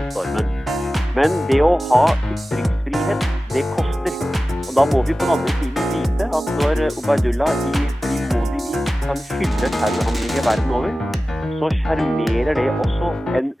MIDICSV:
0, 0, Header, 1, 4, 480
1, 0, Start_track
1, 0, Key_signature, -4, "major"
1, 0, Tempo, 566038
1, 1286, Time_signature, 4, 2, 24, 8
1, 11356, End_track
2, 0, Start_track
2, 0, Title_t, "Tine electric piano"
2, 0, Program_c, 0, 4
2, 563, Note_on_c, 0, 61, 84
2, 567, Note_on_c, 0, 63, 79
2, 568, Note_on_c, 0, 65, 94
2, 925, Note_off_c, 0, 61, 0
2, 927, Note_off_c, 0, 63, 0
2, 927, Note_off_c, 0, 65, 0
2, 1284, Note_on_c, 0, 60, 89
2, 1286, Note_on_c, 0, 63, 80
2, 1287, Note_on_c, 0, 68, 93
2, 1766, Note_off_c, 0, 60, 0
2, 1767, Note_off_c, 0, 63, 0
2, 1767, Note_off_c, 0, 68, 0
2, 2485, Note_on_c, 0, 60, 89
2, 2487, Note_on_c, 0, 63, 81
2, 2489, Note_on_c, 0, 65, 94
2, 2846, Note_off_c, 0, 60, 0
2, 2847, Note_off_c, 0, 63, 0
2, 2848, Note_off_c, 0, 65, 0
2, 3203, Note_on_c, 0, 60, 88
2, 3206, Note_on_c, 0, 65, 78
2, 3208, Note_on_c, 0, 68, 99
2, 3685, Note_off_c, 0, 60, 0
2, 3687, Note_off_c, 0, 65, 0
2, 3688, Note_off_c, 0, 68, 0
2, 4405, Note_on_c, 0, 60, 90
2, 4407, Note_on_c, 0, 65, 79
2, 4409, Note_on_c, 0, 70, 97
2, 4766, Note_off_c, 0, 60, 0
2, 4767, Note_off_c, 0, 65, 0
2, 4768, Note_off_c, 0, 70, 0
2, 4883, Note_on_c, 0, 58, 95
2, 4885, Note_on_c, 0, 61, 84
2, 4887, Note_on_c, 0, 68, 98
2, 5653, Note_off_c, 0, 58, 0
2, 5653, Note_off_c, 0, 61, 0
2, 5654, Note_off_c, 0, 68, 0
2, 6324, Note_on_c, 0, 58, 88
2, 6327, Note_on_c, 0, 61, 83
2, 6329, Note_on_c, 0, 68, 98
2, 6686, Note_off_c, 0, 58, 0
2, 6687, Note_off_c, 0, 61, 0
2, 6688, Note_off_c, 0, 68, 0
2, 7040, Note_on_c, 0, 61, 88
2, 7042, Note_on_c, 0, 63, 81
2, 7045, Note_on_c, 0, 65, 94
2, 7524, Note_off_c, 0, 61, 0
2, 7525, Note_off_c, 0, 63, 0
2, 7526, Note_off_c, 0, 65, 0
2, 8003, Note_on_c, 0, 58, 87
2, 8005, Note_on_c, 0, 63, 86
2, 8007, Note_on_c, 0, 68, 101
2, 8196, Note_off_c, 0, 58, 0
2, 8197, Note_off_c, 0, 63, 0
2, 8198, Note_off_c, 0, 68, 0
2, 8246, Note_on_c, 0, 58, 87
2, 8248, Note_on_c, 0, 63, 79
2, 8251, Note_on_c, 0, 68, 99
2, 8606, Note_off_c, 0, 58, 0
2, 8607, Note_off_c, 0, 63, 0
2, 8609, Note_off_c, 0, 68, 0
2, 8964, Note_on_c, 0, 58, 84
2, 8965, Note_on_c, 0, 63, 76
2, 8968, Note_on_c, 0, 67, 90
2, 9446, Note_off_c, 0, 58, 0
2, 9446, Note_off_c, 0, 63, 0
2, 9448, Note_off_c, 0, 67, 0
2, 10165, Note_on_c, 0, 58, 85
2, 10167, Note_on_c, 0, 63, 76
2, 10170, Note_on_c, 0, 67, 90
2, 10526, Note_off_c, 0, 58, 0
2, 10527, Note_off_c, 0, 63, 0
2, 10528, Note_off_c, 0, 67, 0
2, 10644, Note_on_c, 0, 60, 86
2, 10647, Note_on_c, 0, 63, 78
2, 10648, Note_on_c, 0, 68, 92
2, 11356, Note_off_c, 0, 60, 0
2, 11356, Note_off_c, 0, 63, 0
2, 11356, Note_off_c, 0, 68, 0
2, 11356, End_track
3, 0, Start_track
3, 0, Title_t, "Grand piano"
3, 0, Program_c, 1, 0
3, 204, Note_on_c, 1, 37, 86
3, 286, Note_off_c, 1, 37, 0
3, 325, Note_on_c, 1, 36, 93
3, 489, Note_off_c, 1, 36, 0
3, 564, Note_on_c, 1, 37, 93
3, 728, Note_off_c, 1, 37, 0
3, 1045, Note_on_c, 1, 31, 93
3, 1208, Note_off_c, 1, 31, 0
3, 1286, Note_on_c, 1, 32, 104
3, 1368, Note_off_c, 1, 32, 0
3, 1646, Note_on_c, 1, 32, 89
3, 1728, Note_off_c, 1, 32, 0
3, 1887, Note_on_c, 1, 44, 103
3, 1969, Note_off_c, 1, 44, 0
3, 2128, Note_on_c, 1, 32, 91
3, 2290, Note_off_c, 1, 32, 0
3, 2488, Note_on_c, 1, 32, 95
3, 2651, Note_off_c, 1, 32, 0
3, 2966, Note_on_c, 1, 31, 95
3, 3129, Note_off_c, 1, 31, 0
3, 3207, Note_on_c, 1, 29, 103
3, 3288, Note_off_c, 1, 29, 0
3, 3567, Note_on_c, 1, 29, 94
3, 3648, Note_off_c, 1, 29, 0
3, 3806, Note_on_c, 1, 41, 103
3, 3888, Note_off_c, 1, 41, 0
3, 4047, Note_on_c, 1, 29, 91
3, 4128, Note_off_c, 1, 29, 0
3, 4166, Note_on_c, 1, 32, 105
3, 4329, Note_off_c, 1, 32, 0
3, 4406, Note_on_c, 1, 29, 101
3, 4569, Note_off_c, 1, 29, 0
3, 4884, Note_on_c, 1, 34, 102
3, 5130, Note_off_c, 1, 34, 0
3, 5483, Note_on_c, 1, 34, 93
3, 5566, Note_off_c, 1, 34, 0
3, 5723, Note_on_c, 1, 46, 100
3, 5806, Note_off_c, 1, 46, 0
3, 5963, Note_on_c, 1, 44, 88
3, 6127, Note_off_c, 1, 44, 0
3, 6325, Note_on_c, 1, 34, 97
3, 6488, Note_off_c, 1, 34, 0
3, 6804, Note_on_c, 1, 36, 94
3, 6968, Note_off_c, 1, 36, 0
3, 7045, Note_on_c, 1, 37, 99
3, 7127, Note_off_c, 1, 37, 0
3, 7404, Note_on_c, 1, 37, 84
3, 7486, Note_off_c, 1, 37, 0
3, 7646, Note_on_c, 1, 49, 96
3, 7727, Note_off_c, 1, 49, 0
3, 7885, Note_on_c, 1, 37, 86
3, 7967, Note_off_c, 1, 37, 0
3, 8006, Note_on_c, 1, 39, 105
3, 8087, Note_off_c, 1, 39, 0
3, 8125, Note_on_c, 1, 41, 98
3, 8207, Note_off_c, 1, 41, 0
3, 8245, Note_on_c, 1, 39, 90
3, 8327, Note_off_c, 1, 39, 0
3, 8365, Note_on_c, 1, 41, 94
3, 8447, Note_off_c, 1, 41, 0
3, 8486, Note_on_c, 1, 39, 100
3, 8568, Note_off_c, 1, 39, 0
3, 8724, Note_on_c, 1, 39, 93
3, 8806, Note_off_c, 1, 39, 0
3, 8842, Note_on_c, 1, 36, 89
3, 8925, Note_off_c, 1, 36, 0
3, 8965, Note_on_c, 1, 39, 99
3, 9210, Note_off_c, 1, 39, 0
3, 9326, Note_on_c, 1, 43, 81
3, 9407, Note_off_c, 1, 43, 0
3, 9566, Note_on_c, 1, 39, 100
3, 9647, Note_off_c, 1, 39, 0
3, 9686, Note_on_c, 1, 51, 89
3, 9849, Note_off_c, 1, 51, 0
3, 10046, Note_on_c, 1, 39, 103
3, 10127, Note_off_c, 1, 39, 0
3, 10166, Note_on_c, 1, 51, 97
3, 10329, Note_off_c, 1, 51, 0
3, 10406, Note_on_c, 1, 39, 96
3, 10569, Note_off_c, 1, 39, 0
3, 10647, Note_on_c, 1, 32, 90
3, 10810, Note_off_c, 1, 32, 0
3, 10887, Note_on_c, 1, 32, 94
3, 11131, Note_off_c, 1, 32, 0
3, 11246, Note_on_c, 1, 34, 93
3, 11328, Note_off_c, 1, 34, 0
3, 11356, End_track
4, 0, Start_track
4, 0, Title_t, "Drums"
4, 89, Note_on_c, 9, 46, 85
4, 174, Note_off_c, 9, 46, 0
4, 326, Note_on_c, 9, 36, 120
4, 326, Note_on_c, 9, 42, 74
4, 410, Note_off_c, 9, 36, 0
4, 411, Note_off_c, 9, 42, 0
4, 568, Note_on_c, 9, 46, 75
4, 653, Note_off_c, 9, 46, 0
4, 806, Note_on_c, 9, 36, 106
4, 808, Note_on_c, 9, 39, 107
4, 808, Note_on_c, 9, 42, 63
4, 891, Note_off_c, 9, 36, 0
4, 892, Note_off_c, 9, 42, 0
4, 893, Note_off_c, 9, 39, 0
4, 1047, Note_on_c, 9, 46, 78
4, 1131, Note_off_c, 9, 46, 0
4, 1286, Note_on_c, 9, 36, 111
4, 1286, Note_on_c, 9, 42, 75
4, 1371, Note_off_c, 9, 36, 0
4, 1371, Note_off_c, 9, 42, 0
4, 1526, Note_on_c, 9, 46, 81
4, 1611, Note_off_c, 9, 46, 0
4, 1763, Note_on_c, 9, 39, 112
4, 1765, Note_on_c, 9, 42, 76
4, 1766, Note_on_c, 9, 36, 109
4, 1848, Note_off_c, 9, 39, 0
4, 1849, Note_off_c, 9, 42, 0
4, 1851, Note_off_c, 9, 36, 0
4, 2007, Note_on_c, 9, 46, 83
4, 2092, Note_off_c, 9, 46, 0
4, 2246, Note_on_c, 9, 42, 77
4, 2247, Note_on_c, 9, 36, 118
4, 2331, Note_off_c, 9, 36, 0
4, 2331, Note_off_c, 9, 42, 0
4, 2489, Note_on_c, 9, 46, 77
4, 2574, Note_off_c, 9, 46, 0
4, 2727, Note_on_c, 9, 36, 108
4, 2728, Note_on_c, 9, 42, 66
4, 2729, Note_on_c, 9, 39, 113
4, 2812, Note_off_c, 9, 36, 0
4, 2812, Note_off_c, 9, 42, 0
4, 2813, Note_off_c, 9, 39, 0
4, 2967, Note_on_c, 9, 46, 81
4, 3052, Note_off_c, 9, 46, 0
4, 3207, Note_on_c, 9, 36, 117
4, 3208, Note_on_c, 9, 42, 73
4, 3208, Note_on_c, 9, 82, 76
4, 3292, Note_off_c, 9, 36, 0
4, 3293, Note_off_c, 9, 42, 0
4, 3293, Note_off_c, 9, 82, 0
4, 3329, Note_on_c, 9, 82, 62
4, 3414, Note_off_c, 9, 82, 0
4, 3447, Note_on_c, 9, 46, 80
4, 3447, Note_on_c, 9, 82, 58
4, 3532, Note_off_c, 9, 46, 0
4, 3532, Note_off_c, 9, 82, 0
4, 3568, Note_on_c, 9, 82, 68
4, 3653, Note_off_c, 9, 82, 0
4, 3686, Note_on_c, 9, 36, 111
4, 3686, Note_on_c, 9, 39, 105
4, 3687, Note_on_c, 9, 42, 71
4, 3687, Note_on_c, 9, 82, 72
4, 3771, Note_off_c, 9, 36, 0
4, 3771, Note_off_c, 9, 39, 0
4, 3772, Note_off_c, 9, 42, 0
4, 3772, Note_off_c, 9, 82, 0
4, 3808, Note_on_c, 9, 82, 57
4, 3892, Note_off_c, 9, 82, 0
4, 3928, Note_on_c, 9, 46, 82
4, 3928, Note_on_c, 9, 82, 60
4, 4012, Note_off_c, 9, 46, 0
4, 4012, Note_off_c, 9, 82, 0
4, 4046, Note_on_c, 9, 82, 76
4, 4131, Note_off_c, 9, 82, 0
4, 4166, Note_on_c, 9, 36, 117
4, 4166, Note_on_c, 9, 42, 75
4, 4166, Note_on_c, 9, 82, 74
4, 4251, Note_off_c, 9, 36, 0
4, 4251, Note_off_c, 9, 42, 0
4, 4251, Note_off_c, 9, 82, 0
4, 4289, Note_on_c, 9, 82, 53
4, 4374, Note_off_c, 9, 82, 0
4, 4409, Note_on_c, 9, 46, 80
4, 4409, Note_on_c, 9, 82, 56
4, 4493, Note_off_c, 9, 46, 0
4, 4493, Note_off_c, 9, 82, 0
4, 4526, Note_on_c, 9, 82, 69
4, 4610, Note_off_c, 9, 82, 0
4, 4647, Note_on_c, 9, 36, 104
4, 4649, Note_on_c, 9, 39, 118
4, 4649, Note_on_c, 9, 42, 67
4, 4649, Note_on_c, 9, 82, 65
4, 4732, Note_off_c, 9, 36, 0
4, 4733, Note_off_c, 9, 42, 0
4, 4733, Note_off_c, 9, 82, 0
4, 4734, Note_off_c, 9, 39, 0
4, 4771, Note_on_c, 9, 82, 47
4, 4855, Note_off_c, 9, 82, 0
4, 4888, Note_on_c, 9, 46, 80
4, 4888, Note_on_c, 9, 82, 57
4, 4973, Note_off_c, 9, 46, 0
4, 4973, Note_off_c, 9, 82, 0
4, 5007, Note_on_c, 9, 82, 74
4, 5092, Note_off_c, 9, 82, 0
4, 5126, Note_on_c, 9, 36, 118
4, 5128, Note_on_c, 9, 42, 76
4, 5128, Note_on_c, 9, 82, 77
4, 5211, Note_off_c, 9, 36, 0
4, 5213, Note_off_c, 9, 42, 0
4, 5213, Note_off_c, 9, 82, 0
4, 5249, Note_on_c, 9, 82, 59
4, 5334, Note_off_c, 9, 82, 0
4, 5366, Note_on_c, 9, 46, 84
4, 5366, Note_on_c, 9, 82, 60
4, 5450, Note_off_c, 9, 46, 0
4, 5450, Note_off_c, 9, 82, 0
4, 5487, Note_on_c, 9, 82, 73
4, 5571, Note_off_c, 9, 82, 0
4, 5606, Note_on_c, 9, 36, 114
4, 5607, Note_on_c, 9, 39, 104
4, 5608, Note_on_c, 9, 42, 75
4, 5608, Note_on_c, 9, 82, 73
4, 5691, Note_off_c, 9, 36, 0
4, 5692, Note_off_c, 9, 39, 0
4, 5693, Note_off_c, 9, 42, 0
4, 5693, Note_off_c, 9, 82, 0
4, 5730, Note_on_c, 9, 82, 56
4, 5815, Note_off_c, 9, 82, 0
4, 5850, Note_on_c, 9, 46, 81
4, 5850, Note_on_c, 9, 82, 60
4, 5934, Note_off_c, 9, 46, 0
4, 5934, Note_off_c, 9, 82, 0
4, 5966, Note_on_c, 9, 82, 73
4, 6051, Note_off_c, 9, 82, 0
4, 6086, Note_on_c, 9, 36, 117
4, 6087, Note_on_c, 9, 42, 80
4, 6087, Note_on_c, 9, 82, 78
4, 6171, Note_off_c, 9, 36, 0
4, 6172, Note_off_c, 9, 42, 0
4, 6172, Note_off_c, 9, 82, 0
4, 6211, Note_on_c, 9, 82, 49
4, 6295, Note_off_c, 9, 82, 0
4, 6331, Note_on_c, 9, 46, 80
4, 6331, Note_on_c, 9, 82, 60
4, 6416, Note_off_c, 9, 46, 0
4, 6416, Note_off_c, 9, 82, 0
4, 6448, Note_on_c, 9, 82, 68
4, 6533, Note_off_c, 9, 82, 0
4, 6567, Note_on_c, 9, 36, 103
4, 6568, Note_on_c, 9, 39, 119
4, 6568, Note_on_c, 9, 42, 64
4, 6568, Note_on_c, 9, 82, 65
4, 6651, Note_off_c, 9, 36, 0
4, 6652, Note_off_c, 9, 42, 0
4, 6652, Note_off_c, 9, 82, 0
4, 6653, Note_off_c, 9, 39, 0
4, 6689, Note_on_c, 9, 82, 49
4, 6774, Note_off_c, 9, 82, 0
4, 6805, Note_on_c, 9, 46, 79
4, 6805, Note_on_c, 9, 82, 60
4, 6890, Note_off_c, 9, 46, 0
4, 6890, Note_off_c, 9, 82, 0
4, 6925, Note_on_c, 9, 82, 74
4, 7010, Note_off_c, 9, 82, 0
4, 7044, Note_on_c, 9, 36, 116
4, 7044, Note_on_c, 9, 42, 74
4, 7044, Note_on_c, 9, 82, 77
4, 7129, Note_off_c, 9, 36, 0
4, 7129, Note_off_c, 9, 42, 0
4, 7129, Note_off_c, 9, 82, 0
4, 7166, Note_on_c, 9, 82, 60
4, 7251, Note_off_c, 9, 82, 0
4, 7285, Note_on_c, 9, 46, 83
4, 7285, Note_on_c, 9, 82, 59
4, 7370, Note_off_c, 9, 46, 0
4, 7370, Note_off_c, 9, 82, 0
4, 7405, Note_on_c, 9, 82, 69
4, 7489, Note_off_c, 9, 82, 0
4, 7524, Note_on_c, 9, 39, 114
4, 7525, Note_on_c, 9, 36, 111
4, 7525, Note_on_c, 9, 42, 77
4, 7525, Note_on_c, 9, 82, 72
4, 7609, Note_off_c, 9, 39, 0
4, 7610, Note_off_c, 9, 36, 0
4, 7610, Note_off_c, 9, 42, 0
4, 7610, Note_off_c, 9, 82, 0
4, 7647, Note_on_c, 9, 82, 56
4, 7732, Note_off_c, 9, 82, 0
4, 7767, Note_on_c, 9, 46, 81
4, 7767, Note_on_c, 9, 82, 60
4, 7851, Note_off_c, 9, 46, 0
4, 7851, Note_off_c, 9, 82, 0
4, 7883, Note_on_c, 9, 82, 72
4, 7968, Note_off_c, 9, 82, 0
4, 8005, Note_on_c, 9, 36, 123
4, 8006, Note_on_c, 9, 42, 78
4, 8006, Note_on_c, 9, 82, 77
4, 8007, Note_on_c, 9, 38, 61
4, 8067, Note_off_c, 9, 38, 0
4, 8067, Note_on_c, 9, 38, 55
4, 8090, Note_off_c, 9, 36, 0
4, 8091, Note_off_c, 9, 42, 0
4, 8091, Note_off_c, 9, 82, 0
4, 8125, Note_off_c, 9, 38, 0
4, 8125, Note_on_c, 9, 38, 73
4, 8127, Note_on_c, 9, 82, 51
4, 8186, Note_off_c, 9, 38, 0
4, 8186, Note_on_c, 9, 38, 64
4, 8211, Note_off_c, 9, 82, 0
4, 8246, Note_off_c, 9, 38, 0
4, 8246, Note_on_c, 9, 38, 76
4, 8247, Note_on_c, 9, 46, 77
4, 8247, Note_on_c, 9, 82, 56
4, 8305, Note_off_c, 9, 38, 0
4, 8305, Note_on_c, 9, 38, 65
4, 8332, Note_off_c, 9, 46, 0
4, 8332, Note_off_c, 9, 82, 0
4, 8363, Note_on_c, 9, 82, 71
4, 8365, Note_off_c, 9, 38, 0
4, 8365, Note_on_c, 9, 38, 82
4, 8424, Note_off_c, 9, 38, 0
4, 8424, Note_on_c, 9, 38, 71
4, 8448, Note_off_c, 9, 82, 0
4, 8485, Note_off_c, 9, 38, 0
4, 8485, Note_on_c, 9, 38, 89
4, 8486, Note_on_c, 9, 36, 108
4, 8486, Note_on_c, 9, 42, 62
4, 8486, Note_on_c, 9, 82, 64
4, 8544, Note_off_c, 9, 38, 0
4, 8544, Note_on_c, 9, 38, 77
4, 8571, Note_off_c, 9, 36, 0
4, 8571, Note_off_c, 9, 42, 0
4, 8571, Note_off_c, 9, 82, 0
4, 8604, Note_off_c, 9, 38, 0
4, 8604, Note_on_c, 9, 38, 96
4, 8604, Note_on_c, 9, 82, 48
4, 8665, Note_off_c, 9, 38, 0
4, 8665, Note_on_c, 9, 38, 80
4, 8689, Note_off_c, 9, 82, 0
4, 8724, Note_on_c, 9, 46, 83
4, 8724, Note_on_c, 9, 82, 56
4, 8725, Note_off_c, 9, 38, 0
4, 8725, Note_on_c, 9, 38, 105
4, 8784, Note_off_c, 9, 38, 0
4, 8784, Note_on_c, 9, 38, 88
4, 8809, Note_off_c, 9, 46, 0
4, 8809, Note_off_c, 9, 82, 0
4, 8846, Note_on_c, 9, 82, 72
4, 8847, Note_off_c, 9, 38, 0
4, 8847, Note_on_c, 9, 38, 108
4, 8904, Note_off_c, 9, 38, 0
4, 8904, Note_on_c, 9, 38, 99
4, 8931, Note_off_c, 9, 82, 0
4, 8965, Note_on_c, 9, 36, 104
4, 8989, Note_off_c, 9, 38, 0
4, 9050, Note_off_c, 9, 36, 0
4, 9444, Note_on_c, 9, 26, 101
4, 9446, Note_on_c, 9, 36, 103
4, 9529, Note_off_c, 9, 26, 0
4, 9531, Note_off_c, 9, 36, 0
4, 9926, Note_on_c, 9, 36, 114
4, 10011, Note_off_c, 9, 36, 0
4, 10406, Note_on_c, 9, 36, 97
4, 10407, Note_on_c, 9, 26, 107
4, 10491, Note_off_c, 9, 36, 0
4, 10492, Note_off_c, 9, 26, 0
4, 10886, Note_on_c, 9, 36, 105
4, 10971, Note_off_c, 9, 36, 0
4, 11356, End_track
0, 0, End_of_file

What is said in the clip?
den stormen. Men det å ha ytringsfrihet, det koster. Og Da må vi på den andre siden vite at når Ubaydullah i frimodig vis kan hylle terrorhandlinger verden over, så sjarmerer det også en